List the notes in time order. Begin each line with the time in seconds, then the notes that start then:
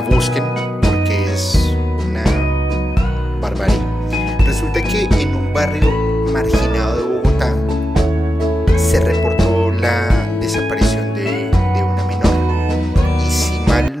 Already playing: B3 E4 B4
0.10 B2 D#3 F#3 B3 D#4 B4 E5 G#5, kick, snare
0.33 D#5
0.56 F#5, snare
0.82 F#2 F#3 B3 D#4 F#4 B4 D#5, kick, snare, hi-hat pedal
1.27 C#5, snare
1.53 D#2 B2 D#3 F#3 B3 D#4 B4, kick, snare
1.98 F#3 B3 D#4 B4, snare
2.25 C#2 D#4 F#4 B4 D#5, kick, snare, hi-hat pedal
2.69 F#3 B3 D#4 B4, snare
2.97 B1 B2 D#3 F#3 B3 D#4 B4 F#5, kick, snare
3.42 snare
3.55 snare
3.67 A1 F#3 B3 D#4 F#4 B4, kick, snare, hi-hat pedal
4.12 F#3 B3 D#4 B4 G#5, snare
4.26 snare
4.39 G#1 B2 D#3 F#3 B3 D#4 B4 A5, kick, snare
4.75 G5
4.83 F#3 B3 D#4 B4 G#5, snare
5.10 F#1 D#4 F#4 B4 F#5, kick, snare, hi-hat pedal
5.54 F#3 B3 D#4 B4 F#5, snare
5.82 A1 A2 E3 A3 C#4 E4 A4 B5, kick, snare
6.26 snare
6.52 B1 A3 C#4 E4 A4 B4 C#5 D#5 A5, kick, snare, hi-hat pedal
6.78 A4 C#5
6.98 snare
7.24 C#2 A2 E3 A3 C#4 E4 A4, kick, snare
7.69 A3 C#4 E4 A4 A5, snare
7.95 D#2 E4 A4 C#5 F#5, kick, snare, hi-hat pedal
8.40 A3 C#4 E4 A4 E5, snare
8.67 E2 A2 E3 A3 C#4 E4 A4 C#5, kick, snare
9.12 E5, snare
9.38 F#2 A3 C#4 E4 A4 C#5, kick, snare, hi-hat pedal
9.83 F#5, snare
10.10 G#2 E3 C#4 E4 A4 F#5, kick, snare
10.54 C#4 E4 A4 G#5, snare
10.81 A2 E4 A4 C#5, kick, snare, hi-hat pedal
11.26 A3 C#4 E4 A4 F#5, snare
11.53 F#2 B2 D#3 F#3 B3 D#4 F#4 B4, kick, snare
11.97 snare
12.11 snare
12.24 E2 F#3 B3 D#4 F#4 B4, kick, snare, hi-hat pedal
12.49 A4
12.69 F#3 B3 D#4 B4, snare
12.82 snare
12.96 D#2 B2 D#3 F#3 B3 D#4 B4 D5, kick, snare
13.05 E5
13.40 F#3 B3 D#4 B4, snare
13.66 C#2 D#4 F#4 B4 D#5, kick, snare, hi-hat pedal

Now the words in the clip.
busquen porque es una barbarie. Resulta que en un barrio marginado de Bogotá se reportó la desaparición de, de una menor. Y si mal